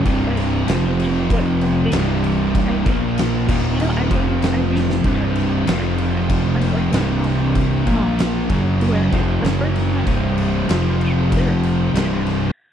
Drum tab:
CC |x-x-x-x-x-x-x-x-|x-x-x-x-x-x-x---|x-x-x-x-x-x-x-x-|x-x-x-x-x-x-x-x-|
SD |----o-------o---|----o-------o-oo|----o-------o-o-|----o-------o-o-|
BD |o-------o-------|o-o---o---o-----|o-------o-------|o-o---o---o-----|

CC |x-x-x-x-x-x-x-x-|
SD |----o-------o-o-|
BD |o-------o-------|